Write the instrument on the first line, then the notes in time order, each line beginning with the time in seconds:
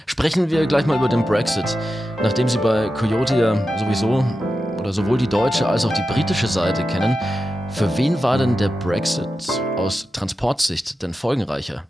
grand piano
0.53 C2
0.92 F5 A5
1.09 E3 A3 C4 D4
1.47 E5 G5
1.63 A1 C5 E5
2.18 G3 A3 B3 C4 D4 A4 C5
2.56 A4 D5
2.75 D2
3.11 C5 E5
3.29 F3 C4 D4 D5 F5
3.67 E5 G5
3.86 G2
4.40 F3 G3 A3 B3 E4
4.97 C2
5.35 F5 A5
5.54 E3 A3 C4 D4
5.90 E5 G5
6.09 G1
6.63 E3 A3 C4 D4 C5 E5
7.01 E5 G5
7.21 G1
7.76 E3 A3 C4 D4
8.32 G1 G2
8.91 E3 A3 C4 D4
9.48 C3 A3 D4 E4 C6